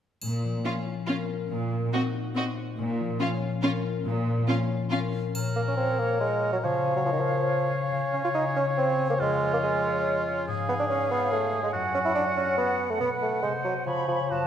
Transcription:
0.22 A#2, triangle
0.44 F3
0.65 C#4 F4 F5
0.86 F4
1.07 C#4 F4 A#4 F5
1.30 F4
1.51 A#2
1.72 A#3
1.93 C4 D#4 F#4 D#5
2.15 F#4
2.35 C4 F#4 C5 D#5
2.57 F#4
2.79 A#2
2.99 F3
3.20 C#4 F4 F5
3.42 F4
3.63 C#4 F4 A#4 F5
3.84 F4
4.05 A#2
4.27 F3
4.48 C#4 F4 F5
4.70 F4
4.91 C#4 F4 A#4 F5
5.13 F4
5.35 A#2 A#4 C#5, triangle
5.56 A#3 C#4
5.68 C#4
5.77 C4 A#4
5.99 A#3 C#5
6.20 G#3 F4
6.42 C#4
6.53 F#3
6.63 C#3 F3 C#5 F5
6.85 C#4
6.96 F#3
7.05 F3 A#4
7.13 D#3
7.20 F3
7.27 C#5
7.49 F4
7.70 C#4
7.92 C#3
8.12 C#4
8.24 F4
8.34 D#4 G#4
8.55 C#4 C#5
8.77 C4 F4
8.99 C#4
9.10 A#3
9.20 F2 G#3 F4 C#5
9.41 C#4
9.53 A#3
9.63 G#3 G#4
9.84 C#5
10.05 F4
10.27 C#4
10.47 G#2 G#4 F5
10.68 B3 C#4
10.80 D4
10.90 C#4 B4
11.10 B3 C#5
11.31 A3 F4
11.53 C#4
11.63 G#3
11.73 F#2 F#4 F#5
11.94 C#4
12.05 E4
12.15 D4 A4
12.36 C#4 C#5
12.57 B3 F#4
12.79 C#4
12.90 A3
13.00 B2 B3 B4
13.21 A3 F#4 B4
13.43 C3 G#3 C5
13.64 F#3 F#4 D#5
13.86 C#3 F3 C#5 B5
14.07 F3 G#4 C#5
14.30 F#2 F3 F#4 A5

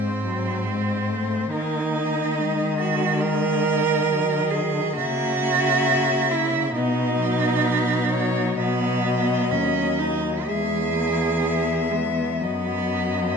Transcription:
Already playing: G#2 G#3 C4 C5
0.25 F#3
0.66 G#3 C5
1.10 A3
1.51 D#3 A#3 D#4 A#4
1.94 D#5
2.38 G#3
2.78 F#4
3.20 A#4 D#5
4.10 F#3
4.50 G#4
4.96 C#3 A#3 F#4 E5
5.42 A#3
6.31 E4
6.73 B2 B3 D#4 D#5
7.20 F#3
7.64 B4
8.10 C#5
8.56 B2 B3 D#5
9.51 D#2 C#4
9.99 D#4
10.47 E2 G#3 G#4 E5
10.95 A#3
11.41 B3 E5
11.90 G#3 B3
12.41 F#2 F#3 B3 D#5

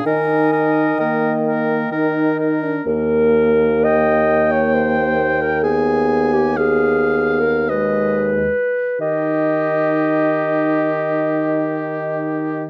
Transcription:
0.06 D#3 D#4 A#4 D#5 G#5
0.52 D#4 A#4
0.98 D#3 A#3 A#4 G5
1.46 A#4
1.92 D#3 D#4 A#4
2.39 A#4
2.63 D4
2.85 D#2 A#3 A#4
3.84 D#5 G5
4.52 C#5
4.73 C5
5.41 A#4
5.63 B3 G#4 G#5
6.33 G4
6.57 B3 G#4 F5
7.40 A#4
7.69 G#3 B4 D#5
9.00 D#3 D#4 G4 D#5

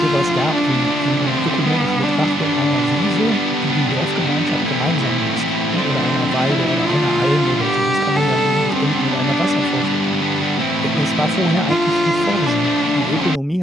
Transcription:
Already playing: D3 D4 F4
0.00 F3 A3
0.35 F3 A3 D4
0.54 D4
0.71 F3 A3 D4
0.89 D3 F3 A3 D4
1.26 D3 F3 A3 C4 D4
1.46 F3 A3 D4
1.64 G2 D3 G3 B3 D4
2.02 D3 G3 B3 D4
2.21 G3 B3 D4
2.40 G2 D3 G3 B3 D4
2.76 D3 G3 B3 D4
2.96 G3 B3 D4
3.31 G3 B3 D4
3.69 G3 B3 D4
3.88 G2 D3 G3 B3 D4
4.26 D3 G3 B3 D4
4.45 G3 B3 D4
4.63 A2 E3 A3 C4 E4
5.00 E3 A3 C4 E4
5.18 A3 C4 E4
5.37 A2 E3 A3 C4 E4
5.74 D3 F3 A3 C4 D4
5.95 F3 A3 D4
6.31 F3 A3 D4
6.49 E4
6.68 F3 A3 D4
6.86 D3 F3 A3 D4 F4
7.23 D3 F3 A3 D4
7.41 F3 A3 D4
7.59 G2 D3 G3 B3 D4 G4
7.97 D3 G3 B3 D4
8.16 G3 B3 D4 A4
8.34 G2 D3 G3 B3 D4
8.71 D3 G3 B3 C4 D4
8.89 G3 B3 D4
9.11 D4
9.27 G3 B3 D4
9.62 G3 B3 D4
9.82 G2 D3 G3 B3 D4
10.20 D3 G3 B3 D4
10.40 G3 B3 D4
10.58 A2 E3 A3 C4 E4
10.95 E3 A3 C4 E4
11.15 A3 C4 E4
11.34 A2 E3 A3 C4 E4
11.69 D3 F3 A3 F4
11.74 D4
11.89 F3 A3 D4
12.27 F3 A3 D4
12.46 D4
12.63 F3 A3 D4
12.82 D3 F3 A3 D4
13.18 D3 F3 A3 C4 D4

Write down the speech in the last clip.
sowas gab wie eine ökonomische Betrachtung einer Wiese, die die Dorfgemeinschaft gemeinsam nutzt. Ne? Oder einer Weide oder einer Alm oder so. Das kann man ja beliebig denken oder einer Wasserversorgung. Denn das war vorher eigentlich nicht vorgesehen. Die Ökonomie